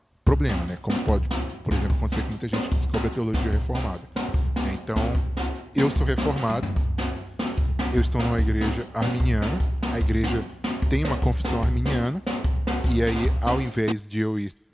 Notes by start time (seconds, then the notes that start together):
0.26 kick, closed hi-hat
0.49 snare, closed hi-hat
0.68 closed hi-hat
0.89 snare, closed hi-hat
1.08 kick, closed hi-hat
1.30 snare, closed hi-hat
1.49 closed hi-hat
1.71 kick, snare, closed hi-hat
1.90 kick, closed hi-hat
2.12 snare, closed hi-hat
2.31 closed hi-hat
2.53 snare, closed hi-hat
2.71 kick, closed hi-hat
2.93 snare, closed hi-hat
3.12 closed hi-hat
3.34 kick, snare, closed hi-hat
3.53 kick, closed hi-hat
3.75 snare, closed hi-hat
3.94 closed hi-hat
4.16 snare, closed hi-hat
4.34 kick, closed hi-hat
4.56 snare, closed hi-hat
4.74 closed hi-hat
4.96 kick, snare, closed hi-hat
5.15 kick, closed hi-hat
5.37 snare, closed hi-hat
5.55 closed hi-hat
5.78 snare, closed hi-hat
5.95 kick, closed hi-hat
6.18 snare, closed hi-hat
6.36 snare
6.49 mid tom
6.63 floor tom
6.76 kick, closed hi-hat
6.98 snare, closed hi-hat
7.16 closed hi-hat
7.39 snare, closed hi-hat
7.57 kick, closed hi-hat
7.79 snare, closed hi-hat
7.97 kick, closed hi-hat
8.19 snare, closed hi-hat
8.38 kick, closed hi-hat
8.61 snare, closed hi-hat
8.79 closed hi-hat
9.01 snare, closed hi-hat
9.19 kick, closed hi-hat
9.42 snare, closed hi-hat
9.60 kick, closed hi-hat
9.83 snare, closed hi-hat
10.01 kick, closed hi-hat
10.24 snare, closed hi-hat
10.41 closed hi-hat
10.64 snare, closed hi-hat
10.82 kick, closed hi-hat
11.04 snare, closed hi-hat
11.22 kick, closed hi-hat
11.45 snare, closed hi-hat
11.63 kick, closed hi-hat
11.85 snare, closed hi-hat
12.04 closed hi-hat
12.26 snare, closed hi-hat
12.44 kick, closed hi-hat
12.67 snare, closed hi-hat
12.84 kick, snare
13.07 snare
13.16 snare
13.25 kick, closed hi-hat
13.47 snare, closed hi-hat
13.65 closed hi-hat
13.87 snare, closed hi-hat